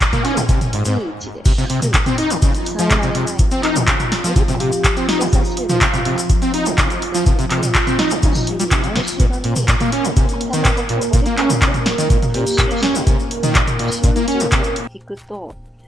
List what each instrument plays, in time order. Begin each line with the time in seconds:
Already playing: analog synth pad G#3 G#4
0.01 kick, clap, closed hi-hat, shaker
0.13 acid bass A#3, kick, closed hi-hat, mid tom, shaker
0.25 acid bass C#4, open hi-hat
0.37 acid bass A#2, closed hi-hat, mid tom, shaker
0.49 acid bass C3, kick, closed hi-hat, shaker
0.61 closed hi-hat, mid tom, shaker
0.73 acid bass G#2, open hi-hat
0.85 acid bass G#2, closed hi-hat, shaker
1.45 acid bass C3, analog synth pad F3 F4, kick, closed hi-hat, crash, shaker
1.58 acid bass C3, shaker
1.70 acid bass C3, open hi-hat
1.82 closed hi-hat, mid tom, shaker
1.94 kick, clap, closed hi-hat, shaker
2.06 acid bass C4, closed hi-hat, mid tom, shaker
2.18 acid bass D#4, open hi-hat
2.30 acid bass C3, closed hi-hat, shaker
2.42 acid bass C#3, kick, closed hi-hat, shaker
2.54 closed hi-hat, shaker
2.66 open hi-hat
2.79 acid bass F3, closed hi-hat, shaker
2.91 acid bass C3, kick, clap, closed hi-hat, shaker
3.03 acid bass C3, closed hi-hat, shaker
3.15 acid bass C3, open hi-hat
3.27 closed hi-hat, shaker
3.39 kick, closed hi-hat, shaker
3.51 acid bass C4, closed hi-hat, shaker
3.63 acid bass D#4, clap, open hi-hat
3.76 acid bass C3, closed hi-hat, mid tom, shaker
3.88 acid bass C#3, kick, clap, closed hi-hat, shaker
4.00 closed hi-hat, mid tom, shaker
4.12 snare, open hi-hat
4.24 acid bass F3, closed hi-hat, shaker
4.36 acid bass C3, kick, closed hi-hat, shaker
4.48 acid bass C3, closed hi-hat, mid tom, shaker
4.60 acid bass C3, vibraphone G4, open hi-hat
4.72 vibraphone G4, closed hi-hat, shaker
4.84 kick, clap, closed hi-hat, shaker
4.97 acid bass C4, closed hi-hat, shaker
5.09 acid bass D#4, snare, open hi-hat
5.21 acid bass C3, open hi-hat, shaker
5.33 acid bass C#3, kick, closed hi-hat, shaker
5.45 shaker
5.57 open hi-hat
5.69 acid bass F3, closed hi-hat, mid tom, shaker
5.81 acid bass C3, kick, clap, closed hi-hat, shaker
5.94 acid bass C3, closed hi-hat, mid tom, shaker
6.05 acid bass C3, open hi-hat
6.18 closed hi-hat, shaker
6.30 kick, closed hi-hat, shaker
6.42 acid bass C4, closed hi-hat, shaker
6.54 acid bass D#4, open hi-hat
6.66 acid bass C3, closed hi-hat, shaker
6.78 acid bass C#3, kick, clap, closed hi-hat, shaker
6.90 closed hi-hat, shaker
7.02 open hi-hat
7.14 acid bass F3, closed hi-hat, shaker
7.26 acid bass C3, kick, closed hi-hat, shaker
7.39 acid bass C3, closed hi-hat, shaker
7.51 acid bass C3, clap, open hi-hat
7.63 closed hi-hat, mid tom, shaker
7.75 kick, clap, closed hi-hat, shaker
7.87 acid bass C4, closed hi-hat, mid tom, shaker
7.99 acid bass D#4, snare, open hi-hat
8.11 acid bass C3, closed hi-hat, shaker
8.23 acid bass C#3, kick, closed hi-hat, shaker
8.35 closed hi-hat, mid tom, shaker
8.47 open hi-hat
8.60 acid bass G3, closed hi-hat, shaker
8.71 acid bass C3, kick, clap, closed hi-hat, shaker
8.84 acid bass C3, closed hi-hat, shaker
8.96 acid bass C3, snare, open hi-hat
9.07 open hi-hat, shaker
9.20 acid bass A#2, analog synth pad A#3 A#4, kick, closed hi-hat, shaker
9.33 shaker
9.44 acid bass A#2, open hi-hat
9.56 closed hi-hat, mid tom, shaker
9.68 acid bass A#2, kick, clap, closed hi-hat, shaker
9.80 acid bass A#3, closed hi-hat, mid tom, shaker
9.92 acid bass C#4, open hi-hat
10.05 acid bass A#2, closed hi-hat, shaker
10.17 acid bass C3, kick, closed hi-hat, shaker
10.29 closed hi-hat, shaker
10.41 open hi-hat
10.53 acid bass D#3, closed hi-hat, shaker
10.65 acid bass A#2, kick, clap, closed hi-hat, shaker
10.77 closed hi-hat, shaker
10.89 acid bass A#2, open hi-hat
11.01 closed hi-hat, shaker
11.13 acid bass A#2, kick, closed hi-hat, shaker
11.26 acid bass A#3, closed hi-hat, shaker
11.38 acid bass C#4, clap, open hi-hat
11.50 acid bass A#2, closed hi-hat, mid tom, shaker
11.62 acid bass C3, kick, clap, closed hi-hat, shaker
11.74 closed hi-hat, mid tom, shaker
11.86 snare, open hi-hat
11.98 acid bass D#3, closed hi-hat, shaker
12.10 acid bass A#2, kick, closed hi-hat, shaker
12.22 closed hi-hat, mid tom, shaker
12.34 acid bass A#2, vibraphone G4, open hi-hat
12.47 vibraphone G4, closed hi-hat, shaker
12.58 acid bass A#2, kick, clap, closed hi-hat, shaker
12.71 acid bass A#3, closed hi-hat, shaker
12.83 acid bass C#4, snare, open hi-hat
12.95 acid bass A#2, open hi-hat, shaker
13.07 acid bass C3, kick, closed hi-hat, shaker
13.20 shaker
13.31 open hi-hat
13.43 acid bass D#3, closed hi-hat, mid tom, shaker
13.55 acid bass A#2, kick, clap, closed hi-hat, shaker
13.67 closed hi-hat, mid tom, shaker
13.79 acid bass A#2, open hi-hat
13.92 closed hi-hat, shaker
14.03 acid bass A#2, kick, closed hi-hat, shaker
14.16 acid bass A#3, closed hi-hat, shaker
14.28 acid bass C#4, open hi-hat
14.40 acid bass A#2, closed hi-hat, shaker
14.52 acid bass C3, kick, clap, closed hi-hat, shaker
14.64 closed hi-hat, shaker
14.76 open hi-hat